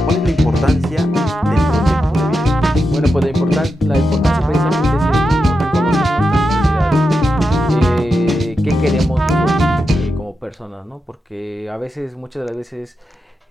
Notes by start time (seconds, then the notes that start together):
Already playing: A#3 D4 F4 G4
0.08 F3 D#5, ride bell, claves, shekere
0.25 kick, snare, high conga
0.38 D#2 D#3, kick, ride bell, low conga, shekere
0.46 G5
0.54 A#3 D4 F4 G4, snare, low conga, shekere
0.67 F2 C3, kick, closed hi-hat, low conga, claves, shekere
0.84 closed hi-hat, high conga
0.98 F3 G#3 C4 D#4 G4, closed hi-hat, shekere
1.14 D3 A#3, snare, closed hi-hat, claves, shekere
1.27 G#3, closed hi-hat, shekere
1.42 G#2 D#3 C4, closed hi-hat
1.54 D#2 G#3 C4 D4 D#4 G4, kick, high conga, claves, shekere
1.58 snare, open hi-hat
1.70 A#3, low conga, shekere
1.75 G3
1.83 D#2 C4, kick, closed hi-hat, high conga, shekere
1.87 snare
2.01 D#3, kick
2.13 D#3 G3 A#3 D4 F4 G4, snare, closed hi-hat, high conga, claves, shekere
2.33 A#3, snare, shekere
2.45 A#1 D3 C4, closed hi-hat, claves, shekere
2.62 D#4, snare, closed hi-hat, high conga
2.75 D#3 A#3 D4 F4 G4, open hi-hat, high conga, low conga, shekere
2.92 D#3, closed hi-hat, shekere
3.04 F2 C3, kick, closed hi-hat, low conga, claves, shekere
3.21 closed hi-hat, high conga
3.34 F3 G#3 C4 D#4 G4, closed hi-hat, shekere
3.50 D3, snare, closed hi-hat, high conga, claves, shekere
3.64 closed hi-hat, shekere
3.81 G#2 D#3, closed hi-hat
3.94 D#2 G#3 C4 D#4 G#4, open hi-hat, high conga, claves, shekere
4.12 G3, closed hi-hat, shekere
4.24 D#2 A#3, kick, closed hi-hat, high conga, shekere
4.40 D3, kick
4.51 D#3 F3 A#3 D4 F4 G4, closed hi-hat, high conga, claves, shekere
4.70 A#3, snare, closed hi-hat, shekere
4.83 A#1 D3 C4, closed hi-hat, claves, shekere
4.98 D#4, closed hi-hat, high conga
5.11 D#3 A#3 D4 F4 G4, high conga, low conga, shekere
5.15 closed hi-hat
5.29 D#3 A#4, kick, closed hi-hat, shekere
5.42 F2 C3 G#4, kick, closed hi-hat, low conga, claves, shekere
5.58 G4, closed hi-hat, high conga
5.73 F3 G#3 C4 D#4 G4 G#4, closed hi-hat, shekere
5.83 A#4
5.89 D3, snare, closed hi-hat, high conga, claves, shekere
5.94 G4
6.03 F4, closed hi-hat, shekere
6.18 G#2 D#3 G4
6.22 closed hi-hat
6.31 A#1 G#3 C4 D#4 G4 G#4, kick, high conga, claves, shekere
6.36 open hi-hat
6.49 G3 A4, shekere
6.62 D#2 G4, kick, closed hi-hat, shekere
6.80 F4, kick
6.92 D#3 A#3 D4 D#4 F4 G4, snare, closed hi-hat, high conga, claves, shekere
7.09 D4, snare, shekere
7.22 A#1 D3 C4, closed hi-hat, claves, shekere
7.37 G#3, snare, closed hi-hat, high conga
7.51 D#3 A#3 D4 F4 G4, open hi-hat, high conga, low conga, shekere
7.69 D#3 G3, closed hi-hat, shekere
7.81 F2 C3 G#3, kick, snare, closed hi-hat, low conga, claves, shekere
7.97 closed hi-hat, high conga
8.11 F3 G#3 C4 D#4 G4, snare, closed hi-hat, shekere
8.27 D3, snare, closed hi-hat, high conga, claves, shekere
8.40 closed hi-hat, shekere
8.57 G#2 D#3, closed hi-hat
8.69 D#2 G#3 C4 D#4 G4, open hi-hat, high conga, claves, shekere
8.86 G3, snare, closed hi-hat, shekere
8.99 D#2, kick, closed hi-hat, high conga, shekere
9.17 D#4, kick
9.29 D#3 A#3 D4 F4 G4, closed hi-hat, high conga, claves, shekere
9.38 high conga
9.45 G4, snare, closed hi-hat, high conga, shekere
9.58 D#2 D3 F4, closed hi-hat, high conga, claves, shekere
9.69 low conga
9.77 closed hi-hat, low conga
9.88 F1 F3 G#3 C4 D#4 G4, kick, crash, low conga, claves, shekere